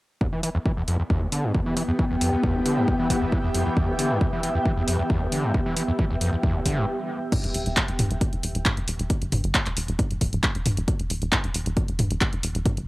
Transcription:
0.21 E2 E3 B3, kick
0.33 E3
0.43 E3, open hi-hat
0.55 E2
0.66 E3 G4, kick
0.75 E2 G5
0.88 F2, open hi-hat
0.99 E2
1.10 E2, kick
1.22 D2 E5
1.32 D3, open hi-hat
1.44 G2
1.54 E2, kick
1.66 E3
1.77 E3, open hi-hat
1.88 E2
1.99 E3, kick
2.10 E2
2.21 F2, open hi-hat
2.33 E2
2.43 E2, kick
2.55 D2
2.65 D3, open hi-hat
2.77 G2
2.88 E2, kick
2.99 E3
3.10 E3, kick, open hi-hat
3.22 E2
3.32 E3, kick
3.44 E2
3.54 F2, open hi-hat
3.66 E2
3.77 E2, kick
3.88 D2
3.99 D3, open hi-hat
4.11 G2
4.21 E2, kick
4.33 E3
4.43 E3, open hi-hat
4.55 E2
4.66 E3, kick
4.77 E2
4.88 F2, open hi-hat
4.99 E2
5.10 E2, kick
5.22 D2
5.32 D3, open hi-hat
5.44 G2
5.54 E2, kick
5.66 E3
5.77 E3, open hi-hat
5.88 E2
5.99 E3, kick
6.11 E2
6.21 F2, open hi-hat
6.33 E2
6.43 E2, kick
6.55 D2
6.66 D3, kick, open hi-hat
6.77 G2
7.32 kick, closed hi-hat, mid tom, crash
7.44 E1, closed hi-hat
7.54 E1, open hi-hat
7.66 E1, closed hi-hat
7.77 kick, clap, closed hi-hat
7.88 E1, closed hi-hat
7.99 E1, mid tom, open hi-hat
8.11 E1, closed hi-hat
8.21 kick, closed hi-hat
8.33 E1, closed hi-hat
8.43 E1, open hi-hat
8.55 E1, closed hi-hat
8.66 kick, clap, closed hi-hat, mid tom
8.77 E1, closed hi-hat
8.88 E1, open hi-hat
8.99 E1, closed hi-hat
9.10 kick, closed hi-hat
9.22 G1, closed hi-hat
9.32 G1, mid tom, open hi-hat
9.44 G1, closed hi-hat
9.54 kick, clap, closed hi-hat
9.66 E1, clap, closed hi-hat
9.77 E1, open hi-hat
9.88 E1, closed hi-hat
9.99 kick, closed hi-hat, mid tom
10.11 D1, closed hi-hat
10.21 D1, kick, open hi-hat
10.33 D1, closed hi-hat
10.43 kick, clap, closed hi-hat
10.55 E1, closed hi-hat
10.66 E1, mid tom, open hi-hat
10.77 E1, closed hi-hat
10.88 kick, closed hi-hat
10.99 E1, closed hi-hat
11.10 E1, open hi-hat
11.22 E1, closed hi-hat
11.32 kick, clap, closed hi-hat, mid tom
11.44 E1, closed hi-hat
11.54 E1, open hi-hat
11.66 E1, closed hi-hat
11.77 kick, closed hi-hat
11.88 E1, closed hi-hat
11.99 E1, mid tom, open hi-hat
12.11 E1, closed hi-hat
12.21 kick, clap, closed hi-hat
12.33 E1, closed hi-hat
12.43 E1, open hi-hat
12.55 E1, closed hi-hat
12.66 kick, closed hi-hat, mid tom
12.77 G1, closed hi-hat

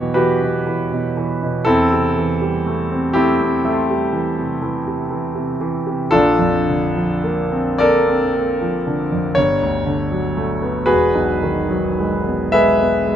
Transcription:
Already playing: E2 B2 E3 F#3 B3 F#4 G4 C#5
0.14 E3 F#4 G4 B4
0.42 B2
0.67 E3
0.92 B2
1.17 E3
1.43 B2
1.65 E2 C4 E4 A4
1.93 C3
2.18 E3
2.42 G3
2.66 A3
2.92 C4
3.13 A3 C4 E4 G4
3.42 C4
3.65 A3 E5
3.69 G5 A5
3.74 C6
3.91 G3
4.13 E3
4.38 C3
4.62 E3
4.88 C3
5.10 E3
5.35 C3
5.61 E3
5.87 C3
6.11 A#1 D4 F4 A4
6.39 F2
6.68 D3
6.96 F3
7.24 A#3
7.52 C4
7.78 A#3 A4 A#4 D5
8.07 C4
8.35 A#3
8.61 F3
8.87 D3
9.12 F2
9.35 G1 C#5
9.63 D2
9.86 D3
10.12 F#3
10.37 A3
10.62 B3
10.86 E1 F#4 G#4 B4
11.15 B1
11.43 D#3
11.70 F#3
12.00 G#3
12.26 B3
12.52 G#3 G#4 B4 E5
12.80 B3
13.07 G#3

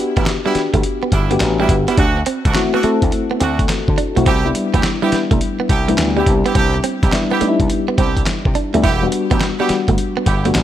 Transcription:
Already playing: B3 D4 F#4 G4
0.16 A1 G3 B3 D4 E4, kick, closed hi-hat
0.26 snare, clap, closed hi-hat
0.45 G3 B3 D4 E4 F#4 G4
0.55 muted clean electric guitar stroke, muted slap bass stroke, snare, closed hi-hat
0.74 G1 A3, kick, closed hi-hat
0.83 closed hi-hat
1.03 B3
1.12 G1 G3 B3 D4 E4, muted clean electric guitar stroke, kick, closed hi-hat
1.31 A3 B3 D4 F#4 G4, closed hi-hat
1.40 A1, snare, clap, closed hi-hat
1.59 G3 B3 D4 E4 F#4 G4
1.69 G1, muted clean electric guitar stroke, kick, closed hi-hat
1.88 G3 B3 D4 E4, closed hi-hat
1.97 D2 A3 C4 D4 F#4, kick, closed hi-hat
2.17 muted clean electric guitar stroke
2.26 C4, closed hi-hat
2.45 C2 A3 C4 D4 F#4, kick, closed hi-hat
2.55 A3 C4 E4 F#4, muted clean electric guitar stroke, snare, clap, closed hi-hat
2.73 A3 B3 C4 D4 F#4
2.83 A3 C4 E4 A4, muted slap bass stroke, closed hi-hat
3.02 D2, kick, closed hi-hat
3.12 muted clean electric guitar stroke, closed hi-hat
3.31 B3
3.40 D2 A3 C4 D4 F#4, closed hi-hat
3.59 kick, closed hi-hat
3.69 muted clean electric guitar stroke, snare, clap, closed hi-hat
3.88 D3, kick
3.98 D4, closed hi-hat
4.16 B1 A3 C4 E4 F#4, closed hi-hat
4.26 C2 B3 C4 E4 G4, kick, closed hi-hat
4.45 G3 B3 D4 E4
4.55 muted clean electric guitar stroke, closed hi-hat
4.74 D2 B3 C4 E4 G4, kick, closed hi-hat
4.83 snare, clap, closed hi-hat
5.02 G3 B3 C4 D4 E4 G4
5.12 muted clean electric guitar stroke, muted slap bass stroke, snare, closed hi-hat
5.31 C2 A3, kick, closed hi-hat
5.41 closed hi-hat
5.60 B3
5.69 C2 B3 C4 E4 G4, muted clean electric guitar stroke, kick, closed hi-hat
5.88 G3 A3 B3 D4 E4, closed hi-hat
5.98 D2, snare, clap, closed hi-hat
6.17 G3 B3 C4 D4 E4 G4
6.26 C2, muted clean electric guitar stroke, kick, closed hi-hat
6.45 B3 C4 E4 G4, closed hi-hat
6.55 C2 B3 C4 E4 G4, kick, closed hi-hat
6.74 muted clean electric guitar stroke
6.84 C4, closed hi-hat
7.03 B1 B3 C4 E4 G4, kick, closed hi-hat
7.12 G3 B3 D4 E4, muted clean electric guitar stroke, snare, clap, closed hi-hat
7.31 B3 C4 E4 G4
7.41 G3 A3 B3 D4 D#4, muted slap bass stroke, closed hi-hat
7.49 E4
7.60 C2, kick, closed hi-hat
7.70 muted clean electric guitar stroke, closed hi-hat
7.88 B3
7.98 C2 B3 C4 E4 G4, kick, closed hi-hat
8.17 kick, closed hi-hat
8.26 muted clean electric guitar stroke, snare, clap, closed hi-hat
8.45 C3, kick
8.55 D4, closed hi-hat
8.74 D2 G3 A3 B3 D4 E4, closed hi-hat
8.83 E1 B3 D4 E4 G4, kick, closed hi-hat
9.02 G3 B3 D4 F#4
9.12 muted clean electric guitar stroke, closed hi-hat
9.31 A1 B3 D4 E4 G4, kick, closed hi-hat
9.41 snare, clap, closed hi-hat
9.59 G3 B3 D4 E4 F#4 G4
9.69 muted clean electric guitar stroke, muted slap bass stroke, snare, closed hi-hat
9.88 G1 A3, kick, closed hi-hat
9.98 closed hi-hat
10.17 B3
10.26 G1 B3 D4 E4 G4, muted clean electric guitar stroke, kick, closed hi-hat
10.45 G3 A3 B3 D4 F#4, closed hi-hat
10.55 A1, snare, clap, closed hi-hat

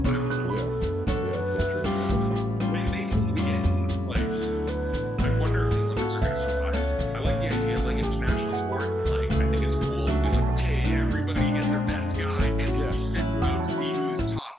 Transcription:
Already playing: B2
0.04 B1 A3 B3 D4 G#4 C#5, kick, cross-stick, snare
0.30 F#6, snare
0.50 B5
0.55 A4, snare
0.81 F#2, kick, snare
1.07 F#2 F#3 D4 A4 C#5, kick, cross-stick, snare
1.33 B4, snare
1.58 F#2 E5, snare
1.84 G3 C#4 F4 G4, kick, cross-stick, snare
2.09 A1 A2 G3 F4, kick, snare
2.35 snare
2.60 G3 C#4 F4, cross-stick, snare
2.86 F2, kick, snare
3.11 F2 A2, kick, snare
3.37 G3 C#4 F4 C#5, cross-stick, snare
3.63 F2, snare
3.89 kick, snare
4.14 D2 D3 F#3 B3 E4 A4, kick, cross-stick, snare
4.41 snare
4.67 B4, snare
4.93 A1, kick, snare
5.19 A1 F#3 B3 E4 B4, kick, cross-stick, snare
5.45 G#4, snare
5.71 G#2, snare
5.96 B3 F4 F#4 A4, kick, cross-stick, snare
6.22 C#2 C#3 A3 F4 B4 E5, kick, snare
6.48 snare
6.73 B3 F4 A4 C#5, cross-stick, snare
6.99 A1, kick, snare
7.25 A1 C#3 C#5 F5, kick, snare
7.50 B3 F4 A4, cross-stick, snare
7.76 A1, snare
8.02 G4, kick, snare
8.27 F#2 E3 F#3 A3 E4 F#4 G#4, kick, cross-stick, snare
8.53 F#5, snare
8.72 B5
8.80 A4, snare
9.05 C#2, kick, snare
9.29 C#2 C#3 A3 E4 G#4 A4, kick, cross-stick, snare
9.56 G#4, snare
9.81 C#2, snare
10.07 F#3 A3 D4 F#4 E5, kick, cross-stick, snare
10.25 G#5
10.32 B1 B2 D3 B3, kick, snare
10.42 A5
10.59 snare
10.84 F#3 A3 D4 E4, cross-stick, snare
11.10 F#2 D4, kick, snare
11.36 A#1 A#2 C3 G#3 A#3 C4 D4, kick, snare
11.61 G#3 C4 D4, cross-stick, snare
11.87 F2, snare
12.13 G#4, kick, snare
12.37 A1 A2 C#3 F#3 A3 C#4 E4 A4 C#5, kick, cross-stick, snare
12.66 F#4, snare
12.90 A1, snare
13.16 F#3 C#4 E4, kick, snare
13.36 G#4
13.42 E2 E3 F#4 F#5, kick, cross-stick, snare
13.60 A5
13.67 F#3 C#4 E4 F#4, snare
13.78 B5
13.94 snare
14.19 A1 E4, kick, cross-stick, snare

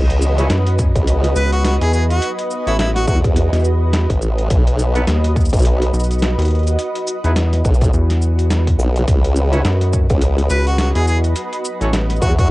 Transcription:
Already playing: C#2 F#4 B4 D#5
0.10 closed hi-hat, shaker
0.22 shaker
0.38 C#4 D#4 E4 B4 C#5, closed hi-hat, shaker
0.50 F#2, snare, closed hi-hat, shaker
0.67 snare, closed hi-hat, shaker
0.79 kick, shaker
0.96 C#2, kick, closed hi-hat, shaker
1.07 closed hi-hat, shaker
1.24 closed hi-hat, shaker
1.36 C#2 B4, shaker
1.52 F#4, closed hi-hat, shaker
1.64 F#4, snare, closed hi-hat, shaker
1.81 E2 G#4, closed hi-hat, shaker
1.93 G#4, shaker
2.10 F#4, closed hi-hat, shaker
2.22 closed hi-hat, shaker
2.39 closed hi-hat, shaker
2.51 shaker
2.67 A1 C#4 E4 F#4 A4 C#5, closed hi-hat, shaker
2.79 E4, snare, closed hi-hat, shaker
2.96 F#4, snare, closed hi-hat, shaker
3.07 E2 F#4, kick, shaker
3.24 kick, closed hi-hat, shaker
3.36 closed hi-hat, shaker
3.53 E2, snare, closed hi-hat, shaker
3.55 shaker
3.59 shaker
3.61 shaker
3.63 shaker
3.64 shaker
3.93 snare, closed hi-hat, shaker
4.10 A1, kick, closed hi-hat, shaker
4.22 shaker
4.38 closed hi-hat
4.50 B1, kick, closed hi-hat, shaker
4.67 closed hi-hat, shaker
4.79 shaker
4.95 B3 C#4 D#4 A4 B4, closed hi-hat, shaker
5.07 D#2, snare, closed hi-hat, shaker
5.24 snare, closed hi-hat, shaker
5.36 kick, shaker
5.40 shaker
5.45 shaker
5.49 B1, kick, shaker
5.53 closed hi-hat, shaker
5.56 shaker
5.59 shaker
5.62 closed hi-hat, shaker
5.82 closed hi-hat, shaker
5.93 B1, shaker
6.00 shaker
6.04 shaker
6.11 closed hi-hat, shaker
6.13 shaker
6.19 snare, closed hi-hat, shaker
6.22 shaker
6.38 D#2, closed hi-hat
6.42 closed hi-hat
6.45 closed hi-hat, shaker
6.48 closed hi-hat
6.51 closed hi-hat
6.55 closed hi-hat
6.59 closed hi-hat
6.63 closed hi-hat
6.67 closed hi-hat, shaker
6.79 F#4, closed hi-hat, shaker
6.95 closed hi-hat, shaker
7.07 shaker
7.24 E2 B3 D#4 E4 G#4 B4, closed hi-hat, shaker
7.36 snare, closed hi-hat, shaker
7.53 snare, closed hi-hat, shaker
7.65 B1, kick, shaker
7.74 shaker
7.81 D#5, kick, closed hi-hat, shaker
7.84 shaker
7.93 E2, shaker
8.10 snare, closed hi-hat, shaker
8.22 shaker
8.39 closed hi-hat, shaker
8.50 snare, closed hi-hat, shaker
8.67 kick, closed hi-hat
8.79 B1, shaker
8.96 closed hi-hat, shaker
9.08 C#2, kick, closed hi-hat, shaker
9.24 closed hi-hat, shaker
9.36 shaker
9.53 C#4 D#4 E4 B4 C#5, closed hi-hat, shaker
9.65 F#2, snare, closed hi-hat, shaker
9.81 snare, closed hi-hat, shaker
9.93 kick, shaker
10.10 C#2, kick, closed hi-hat, shaker
10.21 closed hi-hat, shaker
10.38 closed hi-hat, shaker
10.50 C#2 B4, shaker
10.67 F#4, closed hi-hat, shaker
10.78 F#4, snare, closed hi-hat, shaker
10.95 E2 G#4, closed hi-hat, shaker
11.07 G#4, shaker
11.24 closed hi-hat, shaker
11.36 closed hi-hat, shaker
11.53 closed hi-hat, shaker
11.65 shaker
11.81 A1 C#4 E4 F#4 A4 C#5, closed hi-hat, shaker
11.93 snare, closed hi-hat, shaker
12.10 snare, closed hi-hat, shaker
12.16 shaker
12.22 E2 F#4, kick, shaker
12.30 shaker
12.38 F#4, kick, closed hi-hat, shaker

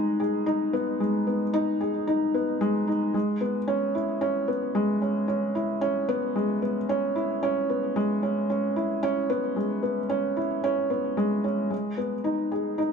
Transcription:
Already playing: G#3 B3 D#4 G#4
0.20 G#4
0.46 D#4
0.73 B3
1.00 G#3
1.27 B3
1.54 D#4
1.81 G#4
2.07 D#4
2.34 B3
2.61 G#3
2.87 D#4
3.14 G#3
3.41 B3
3.68 C#4
3.95 E4
4.21 C#4
4.48 B3
4.75 G#3
5.02 C#4
5.28 C#4
5.55 E4
5.81 C#4
6.09 B3
6.36 G#3
6.62 B3
6.89 C#4
7.16 E4
7.43 C#4
7.70 B3
7.96 G#3
8.23 C#4
8.50 C#4
8.76 E4
9.03 C#4
9.30 B3
9.56 G#3
9.83 B3
10.09 C#4
10.37 E4
10.64 C#4
10.90 B3
11.17 G#3
11.44 C#4
11.71 G#3
11.98 B3
12.24 D#4
12.52 G#4
12.78 D#4

